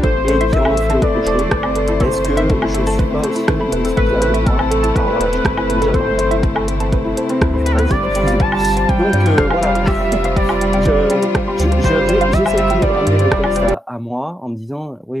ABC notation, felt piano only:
X:1
M:4/4
L:1/16
Q:1/4=122
K:Gmix
V:1 name="Felt piano"
A, C A, E A, A, A, C A, E A, A, A, C A, E | A, A, A, C A, E A, A, A, C A, E A, A, A, C | A, E A, A, A, C A, E A, A, A, C A, E A, A, | A, C A, E A, A, A, C A, E A, C E c A, B, |
G, c G, F G, G, G, c G, F G, G, G, c G, F | G, G, G, c G, F G, G, G, c G, F G, G, G, c | G, F G, G, G, c G, F G, G, G, c G, F G, G, |]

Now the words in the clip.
et qui en ont fait autre chose. Est-ce que je suis pas aussi inexcusable moi? Alors voilà, je rentre déjà dans, dans, du pratique, excusez-moi. Donc euh, voilà, je, je, j'essaye toujours de ramener le texte à, à, moi en me disant, oui,